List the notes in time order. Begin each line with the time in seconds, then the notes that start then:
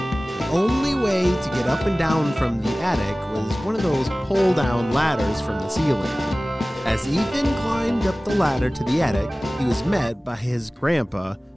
Already playing: C4 E4 G4
0.00 C3 C4
0.12 kick, high conga
0.26 G4, snare
0.39 A1 D4 E4 G4, snare, low agogo
0.53 F#4 C5
0.67 D2 C4 D4 F#4 A4, kick, snare, high conga, low agogo
0.82 D2 D5
0.96 F#5, muted conga
1.10 E4 F#4, muted steel-string acoustic guitar stroke
1.23 C2 D4 A4, kick, snare, high conga, low agogo
1.52 C4 F#5, snare, muted conga
1.66 C2 E4 F#5, snare, low agogo
1.81 C2 C4 E4 G4 C5, kick, muted conga
1.95 E5
2.09 C3 G5, snare, muted conga, high conga, low agogo
2.23 G3 G4, snare
2.36 E4 C5, kick
2.52 C2, muted clean electric guitar stroke
2.64 C4 D4 G4, snare, low agogo
2.80 C5
2.94 G1 B3 D4 G4 B4, kick, snare, low agogo
3.08 D5
3.22 muted clean electric guitar stroke, muted conga
3.35 G2 E4 G4
3.50 B4, kick, snare, high conga, low agogo
3.78 B1 D4 G5, snare, muted conga, high conga
3.92 G5, snare, low agogo
4.06 C2 D4 E4 G4 E5, kick, muted conga
4.10 C4
4.34 G5, snare, muted conga, low agogo
4.38 B3
4.49 C3 C4 G4
4.63 G4, kick, high conga
4.78 G4
4.91 A1 A3 D4 G4, snare, low agogo
5.06 E5
5.19 D2 C4 D4 F#4 A4, kick, snare, high conga, low agogo
5.34 D2 D5
5.48 F#5, muted conga
5.62 F#4, muted steel-string acoustic guitar stroke
5.76 C2 D4 A4, kick, snare, high conga, low agogo
6.03 C4 F#5, snare
6.18 D2 F#5, snare, low agogo
6.31 C2 C4 E4 G4 C5, kick, muted conga
6.47 E5
6.60 C3 G5, snare, muted conga, high conga, low conga, low agogo
6.75 B3, snare
6.88 C4 C5, kick
7.03 C2 G4, snare
7.16 C4 E4 G4, snare, low agogo
7.31 D4 C5
7.44 G1 B3 D4 G4 B4, kick, snare, low agogo
7.59 D5
7.74 G5, muted conga, low conga
7.87 G2 E4 G4
8.01 B4, kick, snare, high conga, low agogo
8.29 C2 D4 G5, snare, muted conga, high conga
8.44 G5, snare, low agogo
8.57 D2 D4 G4, kick, muted conga
8.72 A4
8.86 D5, snare, muted conga, low agogo
9.00 D2 F#3 C4 G4
9.13 G3 D5, kick, high conga
9.29 A3 G5, snare
9.42 D2 C4 G4, muted steel-string acoustic guitar stroke, snare, high conga, low agogo
9.58 B3 G5
9.70 A3 C4 G4, kick, snare, muted conga, low agogo
9.85 C2 D4 A4
9.99 G4 D5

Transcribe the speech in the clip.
The only way to get up and down from the attic was one of those pull down ladders from the ceiling. As Ethan climbed up the ladder to the attic, he was met by his grandpa,